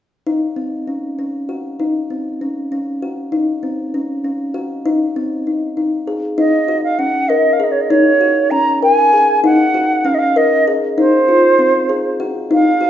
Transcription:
0.27 kalimba D#4
0.56 kalimba C4
0.87 kalimba C#4
1.19 kalimba C#4
1.49 kalimba F#4
1.80 kalimba D#4
2.10 kalimba C4
2.41 kalimba C#4
2.72 kalimba C#4
3.02 kalimba F#4
3.32 kalimba D#4
3.63 kalimba C4
3.94 kalimba C#4
4.24 kalimba C#4
4.54 kalimba F#4
4.86 kalimba D#4
5.16 kalimba C4
5.47 kalimba D#4
5.77 kalimba D#4
6.07 kalimba G#4
6.38 kalimba D#4, flute D#5
6.68 kalimba F#4
6.84 flute F5
6.99 kalimba C#4, flute F#5
7.29 kalimba A#4, flute D#5
7.53 flute F5
7.60 kalimba G#4, flute D#5
7.72 flute C#5
7.81 flute D#5
7.90 kalimba D#4, flute C#5
8.21 kalimba F#4
8.51 kalimba C#4, flute A#5
8.82 kalimba A#4, flute G#5
9.13 kalimba G#4
9.44 kalimba D#4, flute F#5
9.74 kalimba F#4
10.05 kalimba C#4, flute F5
10.14 flute D#5
10.19 flute F5
10.36 kalimba A#4, flute D#5
10.68 kalimba G#4
10.98 kalimba D#4, flute C5
11.28 kalimba F4
11.59 kalimba C4
11.89 kalimba G#4
12.20 kalimba F#4
12.51 kalimba D#4, flute F5
12.81 kalimba F#4

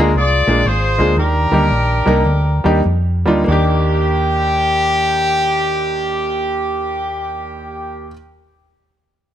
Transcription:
Already playing: fingered electric bass D2, horn section D4 F4 A#4
0.00 grand piano F4 G#4
0.15 fingered electric bass C2, horn section F4 G#4 D5
0.47 fingered electric bass A#1, grand piano G#3 A#3 D4 F4 G#4
0.65 fingered electric bass G#1, horn section F4 G#4 C5
0.98 fingered electric bass D2, grand piano G#3 A#3 D4 F4 G#4
1.17 fingered electric bass D#2, grand piano D#3, horn section D4 G4 A#4
1.52 fingered electric bass D2, grand piano G3 A#3 D4 D#4 G4
1.71 fingered electric bass A#1
2.06 fingered electric bass C2, grand piano G3 A#3 D4 D#4 A#4
2.26 fingered electric bass D2
2.64 fingered electric bass D#2, grand piano G3 A#3 D4 D#4 G4
2.85 fingered electric bass F2
3.25 fingered electric bass D2, grand piano G3 A#3 D4 D#4 F4
3.44 fingered electric bass D#2, grand piano A#3 D4, horn section G4
3.48 grand piano D#2 D#4 G4

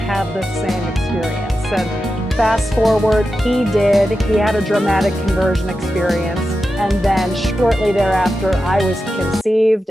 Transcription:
Already playing: fingered electric bass G#1, synth keys G#2 D#4 F#4 A#4 D#5, analog synth pad D#3 F#3 A#3 F#4, lead electric guitar F5
0.01 clean electric guitar A#3
0.15 clean electric guitar D#4, closed hi-hat
0.28 muted clean electric guitar stroke
0.42 fingered electric bass G#1, clean electric guitar C4, lead electric guitar F#5, closed hi-hat
0.55 synth keys D#4 F#4 A#4 D#5
0.69 fingered electric bass G#1, clean electric guitar G#3, snare, closed hi-hat
0.82 synth keys D#4 F#4 A#4 D#5
0.96 fingered electric bass F#1, lead electric guitar G#5, muted clean electric guitar stroke, kick, closed hi-hat
1.10 clean electric guitar A#3
1.22 fingered electric bass G#1, synth keys D#4 F#4 A#4 D#5, lead electric guitar F#5, muted clean electric guitar stroke, closed hi-hat
1.36 clean electric guitar G#3
1.50 fingered electric bass G#1, clean electric guitar C4, kick, closed hi-hat
1.63 synth keys D#4 F#4 A#4 C5, lead electric guitar G#5
1.77 fingered electric bass G#1, lead electric guitar F#5, muted clean electric guitar stroke, snare, closed hi-hat
1.90 synth keys D#4 F#4 A#4 D#5
2.04 fingered electric bass G#1, clean electric guitar A#3, closed hi-hat
2.18 clean electric guitar F#3
2.31 fingered electric bass G#1, synth keys G#2 D#4 G#4 C5 D#5, analog synth pad C3 D#3 D#4, lead electric guitar D#5, kick, crash
2.45 muted clean electric guitar stroke, closed hi-hat
2.58 clean electric guitar D#4, kick, closed hi-hat
2.71 fingered electric bass G#1, clean electric guitar C4, synth keys D#4 G#4 C5 D#5, kick, closed hi-hat
2.85 fingered electric bass G#1, muted clean electric guitar stroke, snare, tambourine
2.99 closed hi-hat
3.12 fingered electric bass G#1, clean electric guitar A#3, synth keys D#4 G#4 C5 D#5, kick, closed hi-hat
3.26 clean electric guitar C4, closed hi-hat
3.33 lead electric guitar F#5
3.39 lead electric guitar F5, kick, closed hi-hat
3.53 closed hi-hat
3.66 fingered electric bass G#1, synth keys D#4 G#4 C5 D#5, clean electric guitar D#4, closed hi-hat
3.80 closed hi-hat
3.93 fingered electric bass G#1, clean electric guitar C4, snare, tambourine
4.07 closed hi-hat
4.20 fingered electric bass D#2, analog synth pad C#3 F#3 A#3, synth keys D#3 D#4 F#4 A#4 C#5, muted clean electric guitar stroke, kick, open hi-hat
4.34 clean electric guitar A#3, closed hi-hat
4.47 clean electric guitar D#4, lead electric guitar D#5, closed hi-hat
4.61 muted clean electric guitar stroke, closed hi-hat
4.74 clean electric guitar C4, lead electric guitar A#4, closed hi-hat
4.87 fingered electric bass D#2, synth keys D#4 F#4 A#4 C#5, closed hi-hat
5.01 fingered electric bass D#2, clean electric guitar G#3, snare, tambourine
5.15 closed hi-hat
5.28 fingered electric bass D#2, synth keys D#4 F#4 A#4 C#5, muted clean electric guitar stroke, kick, closed hi-hat
5.42 clean electric guitar A#3, closed hi-hat
5.55 muted clean electric guitar stroke, kick, closed hi-hat
5.69 clean electric guitar G#3, closed hi-hat
5.82 fingered electric bass D#2, clean electric guitar C4, synth keys D#4 F#4 A#4 C#5, closed hi-hat
5.96 closed hi-hat
6.09 fingered electric bass D#2, muted clean electric guitar stroke, snare, tambourine
6.23 closed hi-hat
6.36 fingered electric bass D#2, clean electric guitar A#3, synth keys D#4 F#4 A#4 C#5, open hi-hat
6.50 clean electric guitar F#3, closed hi-hat
6.63 fingered electric bass A#1, synth keys A#2 D4 F4 A#4 D5, analog synth pad D3 F3 F4, lead electric guitar D5, kick, closed hi-hat
6.77 muted clean electric guitar stroke, closed hi-hat
6.90 clean electric guitar D4, kick, closed hi-hat
7.04 fingered electric bass A#1, clean electric guitar C4, synth keys D4 F4 A#4 D5, kick, closed hi-hat
7.17 fingered electric bass A#1, muted clean electric guitar stroke, snare, tambourine
7.31 closed hi-hat
7.44 fingered electric bass A#1, clean electric guitar A#3, synth keys D4 F4 A#4 D5, kick, closed hi-hat
7.58 clean electric guitar C4, closed hi-hat
7.71 lead electric guitar F5, kick, closed hi-hat
7.85 closed hi-hat
7.98 fingered electric bass A#1, synth keys D4 F4 A#4 D5, clean electric guitar D4, closed hi-hat
8.12 closed hi-hat
8.26 fingered electric bass A#1, clean electric guitar A#3, snare, tambourine
8.39 closed hi-hat
8.53 fingered electric bass F#1, analog synth pad C#3 F#3 G#3 F#4, synth keys C#4 F#4 G#4 C#5, muted clean electric guitar stroke, kick, open hi-hat
8.66 clean electric guitar G#3, closed hi-hat
8.80 clean electric guitar F#3, lead electric guitar D#5, closed hi-hat
8.93 muted clean electric guitar stroke, closed hi-hat
9.07 clean electric guitar A#3, lead electric guitar A#4, closed hi-hat
9.20 fingered electric bass F#1, synth keys C#4 F#4 G#4 C#5, closed hi-hat
9.34 fingered electric bass F#1, clean electric guitar G#3, snare, tambourine

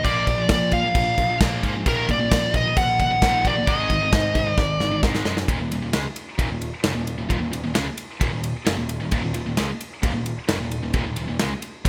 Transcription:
0.03 picked electric bass A#1, distorted electric guitar A#2 F3 A#3, lead electric guitar D5, kick, crash
0.26 picked electric bass A#1, distorted electric guitar A#2 F3, kick, crash
0.38 distorted electric guitar A#2 F3
0.49 picked electric bass A#2, distorted electric guitar A#2 F3, lead electric guitar D5, kick, snare, crash
0.71 distorted electric guitar A#2 F3, lead electric guitar F5, kick, crash
0.84 distorted electric guitar A#2 F3
0.95 picked electric bass A#1, distorted electric guitar A#2 F3, kick, crash
1.18 picked electric bass A#1, distorted electric guitar A#2 F3, kick, crash
1.29 distorted electric guitar A#2 F3
1.41 picked electric bass A#1, distorted electric guitar A#2 F3 A#3, kick, snare, crash
1.63 picked electric bass G#2, distorted electric guitar A#2 F3 A#3, kick, crash
1.74 distorted electric guitar A#2 F3
1.86 picked electric bass A#1, distorted electric guitar D#2 A#2 D#3, lead electric guitar A#4, kick, crash
2.08 picked electric bass A#1, distorted electric guitar D#2 A#2, lead electric guitar D5, kick, crash
2.20 distorted electric guitar D#2 A#2
2.31 picked electric bass A#1, distorted electric guitar D#2 A#2, kick, snare, crash
2.54 distorted electric guitar D#2 A#2, lead electric guitar D#5, kick, crash
2.65 distorted electric guitar D#2 A#2
2.77 picked electric bass A#1, distorted electric guitar D#2 A#2, lead electric guitar F#5, kick, crash
3.00 distorted electric guitar D#2 A#2, lead electric guitar F#5, kick, crash
3.10 distorted electric guitar D#2 A#2
3.22 picked electric bass A#1, distorted electric guitar D#2 A#2 D#3, kick, snare, crash
3.44 picked electric bass A#1, distorted electric guitar D#2 A#2 D#3, lead electric guitar D5, kick, crash
3.57 distorted electric guitar D#2 A#2
3.66 picked electric bass G#1, distorted electric guitar G#2 D#3 G#3, lead electric guitar D#5, kick, crash
3.90 picked electric bass G#1, distorted electric guitar G#2 D#3, kick, crash
4.00 distorted electric guitar G#2 D#3
4.12 distorted electric guitar G#2 D#3, picked electric bass G#2, kick, snare, crash
4.34 distorted electric guitar G#2 D#3, kick, crash
4.47 distorted electric guitar G#2 D#3
4.54 picked electric bass G#1, distorted electric guitar G#2, lead electric guitar D5, kick, snare
4.59 distorted electric guitar D#3
4.80 picked electric bass G#1, distorted electric guitar G#2 D#3, snare
4.91 distorted electric guitar G#2 D#3
5.03 picked electric bass G#1, distorted electric guitar G#2 D#3 G#3, kick, snare
5.15 snare
5.25 picked electric bass F#2, distorted electric guitar G#2 D#3 G#3, snare
5.37 distorted electric guitar G#2 D#3, snare
5.48 picked electric bass D#1, distorted electric guitar D#2 A#2, kick, ride
5.60 picked electric bass D#1, distorted electric guitar D#2 A#2
5.71 picked electric bass D#1, distorted electric guitar D#2 A#2, ride
5.82 picked electric bass D#1, distorted electric guitar D#2 A#2
5.93 picked electric bass C#2, distorted electric guitar C#3 G#3, snare, ride
6.05 muted picked electric bass stroke, muted distorted electric guitar stroke
6.16 ride
6.38 picked electric bass D#1, distorted electric guitar D#2 A#2, kick, ride
6.50 picked electric bass D#1, distorted electric guitar D#2 A#2
6.61 ride
6.83 picked electric bass F#1, distorted electric guitar F#2 C#3, snare, ride
6.95 picked electric bass D#1, distorted electric guitar D#2 A#2
7.07 ride
7.18 picked electric bass D#1, distorted electric guitar D#2 A#2
7.29 picked electric bass D#1, distorted electric guitar D#2 A#2, kick, ride
7.40 picked electric bass D#1, distorted electric guitar D#2 A#2
7.51 picked electric bass D#1, distorted electric guitar D#2 A#2, ride
7.63 picked electric bass D#1, distorted electric guitar D#2 A#2
7.74 picked electric bass C#2, distorted electric guitar C#3 G#3, snare, ride
7.86 muted distorted electric guitar stroke, muted picked electric bass stroke
7.98 ride
8.20 picked electric bass D#1, distorted electric guitar D#2 A#2, kick, ride
8.32 picked electric bass D#1, distorted electric guitar D#2 A#2
8.44 ride
8.65 picked electric bass F#1, distorted electric guitar F#2 C#3, snare, ride
8.77 picked electric bass D#1, distorted electric guitar D#2 A#2
8.89 ride
9.00 picked electric bass D#1, distorted electric guitar D#2 A#2
9.11 picked electric bass D#1, distorted electric guitar D#2 A#2, kick, ride
9.23 picked electric bass D#1, distorted electric guitar D#2 A#2
9.34 picked electric bass D#1, distorted electric guitar D#2 A#2, ride
9.46 picked electric bass D#1, distorted electric guitar D#2 A#2
9.57 picked electric bass C#2, distorted electric guitar C#3 G#3, snare, ride
9.70 muted distorted electric guitar stroke, muted picked electric bass stroke
9.81 ride
10.03 picked electric bass D#1, distorted electric guitar D#2 A#2, kick, ride
10.14 picked electric bass D#1, distorted electric guitar D#2 A#2
10.26 ride
10.48 picked electric bass F#1, distorted electric guitar F#2 C#3, snare, ride
10.59 picked electric bass D#1, distorted electric guitar D#2 A#2
10.71 ride
10.83 picked electric bass D#1, distorted electric guitar D#2 A#2
10.94 picked electric bass D#1, distorted electric guitar D#2 A#2, kick, ride
11.06 picked electric bass D#1, distorted electric guitar D#2 A#2
11.16 picked electric bass D#1, distorted electric guitar D#2 A#2, ride
11.28 picked electric bass D#1, distorted electric guitar D#2 A#2
11.39 picked electric bass C#2, distorted electric guitar C#3 G#3, snare, ride
11.51 muted distorted electric guitar stroke, muted picked electric bass stroke
11.62 ride
11.85 picked electric bass D#1, distorted electric guitar D#2

